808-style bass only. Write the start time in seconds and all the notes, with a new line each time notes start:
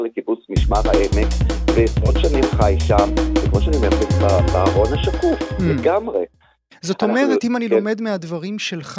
0.56 F1
1.12 A#1
2.05 A#1
2.61 D#2
2.99 A#1
3.54 C#2
4.10 F2
5.04 C2
5.59 F2
5.97 C2
6.34 D#2
6.44 A#1